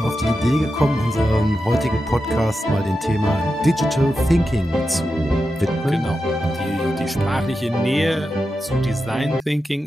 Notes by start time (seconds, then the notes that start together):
Already playing: D6
0.03 D2 A3 A4
0.07 A3 D4
0.21 D2 A3 D4 E4 E5
0.39 D2 A3 D4 D5
0.57 D2 A3 A4
0.61 D4
0.75 A3 D4 E4 E5 C6
0.80 D2
0.95 D2 A3 D4 D5
1.14 D2 A3 D4 E4 E5 B5
1.31 D4 D5
1.36 D2 A3
1.70 D2 A3 D4 E4 E5
1.88 A3 D4 D5
1.93 D2
2.07 D2 A3 D4 A4
2.26 A3 D4 E4 E5
2.30 D2
2.63 A3 D4 E4 E5 A5
2.68 D2
3.02 A3 D4 A4
3.07 D2
3.21 A3 D4 E4 E5
3.25 D2
3.41 D2 A3 D4 D5
3.59 D2 A3 D4 A4
3.78 D2 A3 D4 E4 E5
3.97 D2 A3 D4 D5
4.16 E1 E2 G3 C4 G4 C5 E5, taiko
4.36 E2 G3 C4 E4 G4
4.72 E2 G3 C4 G4 C5
4.92 E2 G3 C4 E4 G4
5.10 E2 G3 C4 E4
5.29 E2 G3 C4 G4 C5, taiko
5.66 E2 G3 C4 G4 C5 G5
6.04 E2 G3 C4 E4
6.23 E2 G3 C4 G4 C5
6.41 E2 G3 C4 E4 G4
6.57 C4 E4
6.62 E2 G3 C4
6.77 G4 C5
6.81 E2 G3 C4
6.96 E2 E4 G4
7.00 G3 C4
7.15 G1 G3 D4 G4 B4 D5
7.19 G2
7.36 G2 G3 D4 G4
7.73 G2 G3 D4 G4 B4
7.93 G2 G3 D4 G4 D5
8.11 G2 G3 B3 D4
8.30 G2 G3 D4 G4 B4
8.70 C2 C3 G3 C4 G4 C5 E5
9.10 C3 G3 C4 E4
9.30 C3 G3 C4 G4 C5